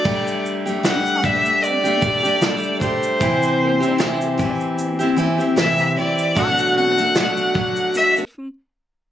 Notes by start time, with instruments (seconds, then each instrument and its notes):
Already playing: violin D5
0.04 steel-string acoustic guitar G3 A3 D4 G4, kick, crash
0.27 shaker
0.46 shaker
0.66 steel-string acoustic guitar A3 D4 G4, shaker
0.83 steel-string acoustic guitar G3 A3 D4 G4, violin F#5, snare, shaker
1.06 shaker
1.22 steel-string acoustic guitar G3 A3 D4 G4, violin E5, kick, shaker
1.45 shaker
1.63 violin D5, shaker
1.84 steel-string acoustic guitar A3 D4 G4, shaker
2.01 steel-string acoustic guitar G3 A3 D4 G4, kick, shaker
2.23 steel-string acoustic guitar A3 D4 G4, shaker
2.41 steel-string acoustic guitar G3 A3 D4 G4, snare, shaker
2.63 shaker
2.80 steel-string acoustic guitar G3 A3 D4 G4, violin C5, kick, shaker
3.03 shaker
3.20 steel-string acoustic guitar C3 E3 C4 E4 G4, kick, shaker
3.43 shaker
3.80 steel-string acoustic guitar C4 E4 G4, shaker
3.98 steel-string acoustic guitar C3 E3 C4 E4 G4, snare, shaker
4.21 shaker
4.38 steel-string acoustic guitar E3 C4 E4 G4, kick, shaker
4.61 shaker
4.78 shaker
4.99 steel-string acoustic guitar C4 E4 G4, shaker
5.16 steel-string acoustic guitar E3 C4 E4 G4, shaker
5.38 steel-string acoustic guitar C4 E4 G4, shaker
5.56 steel-string acoustic guitar C3 E3 C4 E4 G4, violin E5, snare, shaker
5.78 shaker
5.96 steel-string acoustic guitar E3 C4 E4 G4, violin D5
6.18 shaker
6.35 steel-string acoustic guitar B2 F#3 A3 D4 F#4, violin F#5, kick, shaker
6.58 shaker
6.77 violin F#5
6.96 steel-string acoustic guitar A3 D4 F#4, shaker
7.15 steel-string acoustic guitar B2 F#3 A3 D4 F#4, snare, shaker
7.37 shaker
7.54 steel-string acoustic guitar F#3 A3 D4 F#4, kick
7.76 shaker
7.94 violin E5, shaker
8.16 steel-string acoustic guitar A3 D4 F#4, shaker